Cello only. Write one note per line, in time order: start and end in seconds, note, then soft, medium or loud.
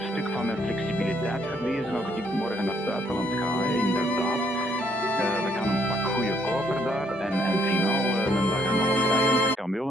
0.00 0.57 G3 medium
0.58 1.44 E3 medium
1.42 1.88 D3 soft
1.86 2.25 F3 medium
2.26 3.10 G3 medium
3.08 4.82 B3 medium
4.80 5.62 A3 medium
5.62 6.45 G3 medium
6.48 6.89 E3 medium
7.30 8.28 G3 medium
8.26 9.55 C4 loud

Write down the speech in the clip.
stuk van mijn flexibiliteit verliezen als ik morgen naar het buitenland ga. Hè. Inderdaad, uh, dat kan een pak goede koper daar. En, en finaal uh, een dag en half rijden met de kameel